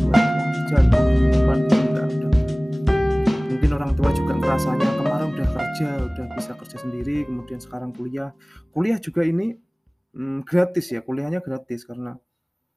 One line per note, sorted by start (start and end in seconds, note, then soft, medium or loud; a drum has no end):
0.00 0.89 D3 medium
0.00 0.86 D#3 medium
0.00 0.87 A#3 medium
0.00 0.88 C4 medium
0.00 0.90 F4 medium
0.14 0.94 F5 medium
0.14 snare medium
0.14 closed hi-hat medium
0.39 closed hi-hat soft
0.53 closed hi-hat medium
0.76 0.90 A#1 medium
0.76 kick medium
0.76 closed hi-hat soft
0.90 1.47 C2 loud
0.90 3.99 D#3 medium
0.90 3.99 A#3 medium
0.90 2.93 D#5 loud
0.90 kick loud
0.90 closed hi-hat medium
0.94 4.01 D3 medium
0.94 4.01 C4 medium
0.94 4.02 G4 medium
1.16 closed hi-hat soft
1.32 snare soft
1.32 closed hi-hat medium
1.54 closed hi-hat soft
1.69 snare loud
1.69 closed hi-hat medium
1.95 closed hi-hat soft
2.09 closed hi-hat medium
2.33 kick medium
2.33 closed hi-hat soft
2.48 closed hi-hat medium
2.72 closed hi-hat soft
2.87 3.21 C2 medium
2.87 3.61 G4 medium
2.87 kick medium
2.87 closed hi-hat medium
3.10 closed hi-hat medium
3.25 snare medium
3.25 closed hi-hat medium
3.49 closed hi-hat soft
3.63 kick medium
3.63 closed hi-hat medium
3.87 4.02 D2 medium
3.87 closed hi-hat soft
4.00 7.09 D#3 medium
4.00 7.10 G3 medium
4.00 7.11 A#3 medium
4.00 kick loud
4.00 closed hi-hat medium
4.04 4.59 D#2 loud
4.04 7.12 C#4 medium
4.04 7.13 F4 medium
4.04 4.44 A#4 medium
4.27 closed hi-hat soft
4.43 4.79 C5 medium
4.43 closed hi-hat medium
4.65 closed hi-hat soft
4.80 5.03 C#5 loud
4.80 snare loud
4.80 closed hi-hat medium
5.06 5.61 D#5 medium
5.06 closed hi-hat soft
5.21 closed hi-hat medium
5.44 kick medium
5.44 closed hi-hat soft
5.59 6.29 F5 loud
5.59 closed hi-hat medium
5.84 closed hi-hat soft
5.98 6.33 D#2 medium
5.98 kick medium
5.98 closed hi-hat medium
6.22 closed hi-hat medium
6.31 6.36 F5 medium
6.38 6.74 D#5 medium
6.38 snare medium
6.38 closed hi-hat medium
6.61 closed hi-hat soft
6.76 7.12 C#5 medium
6.76 closed hi-hat medium
6.99 7.13 G1 medium
6.99 kick medium
6.99 closed hi-hat soft
7.13 7.70 G#1 loud
7.13 10.22 D#3 medium
7.13 10.23 G#3 medium
7.13 10.24 A#3 medium
7.13 9.45 C5 medium
7.13 kick loud
7.13 closed hi-hat medium
7.18 7.25 B3 soft
7.18 10.25 G4 medium
7.25 10.28 C4 medium
7.39 closed hi-hat soft
7.56 closed hi-hat medium
7.77 closed hi-hat soft
7.92 snare loud
7.92 closed hi-hat medium
8.18 closed hi-hat soft
8.33 closed hi-hat medium
8.56 kick medium
8.56 closed hi-hat soft
8.72 closed hi-hat medium
8.96 closed hi-hat soft
9.09 9.44 G#1 medium
9.09 kick medium
9.09 closed hi-hat medium
9.33 closed hi-hat soft
9.49 snare loud
9.49 closed hi-hat medium
9.73 closed hi-hat soft
9.87 kick medium
9.87 closed hi-hat medium
10.10 10.25 G1 medium
10.10 closed hi-hat soft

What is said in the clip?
buat uang jajan, uang kehidupan," gitu. Enggak, udah enggak. Mungkin orang tua juga ngerasanya kemarin udah kerja, udah bisa kerja sendiri, kemudian sekarang kuliah. Kuliah juga ini, mmm, gratis ya, kuliahnya gratis karena